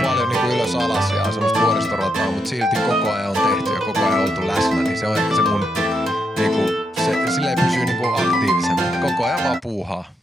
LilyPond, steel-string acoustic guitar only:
\new Staff \with { instrumentName = "Steel-string acoustic guitar" } { \time 4/4 \key a \minor \tempo 4 = 199 << { r4 <d g b g'>4 r2 | r4 <e a c' e'>4 r4 <e a c' e'>4 | r4 <e a c' e'>4 r4 <e a c' e'>8 <c' e'>8 | r4 <e a c' e'>8 <c' e'>8 r4 <e a c' e'>8 <c' e'>8 |
r4 <e a c' e'>4 r4 <e a c' e'>4 | r4 <e a c' e'>4 r4 <e a c' e'>8 <c' e'>8 | r4 <f g c' f'>8 <c' f'>8 r4 <f g c' f'>8 <c' f'>8 | r4 <f g c' f'>4 r2 | } \\ { g,2 f,4 g,4 | a,2 e,2 | a,2 e,2 | a,2 e,2 |
a,2 e,2 | a,2 e,2 | f,2 a,2 | f,2 e,4 f,4 | } >> }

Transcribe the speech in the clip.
paljon niinku ylös alas ja semmoista vuoristorataa, mutta silti koko ajan on tehty ja koko ajan oltu läsnä, niin se on ehkä se mun, niinku, se, silleen pysyy niinku aktiivisena, että koko ajan vaan puuhaa.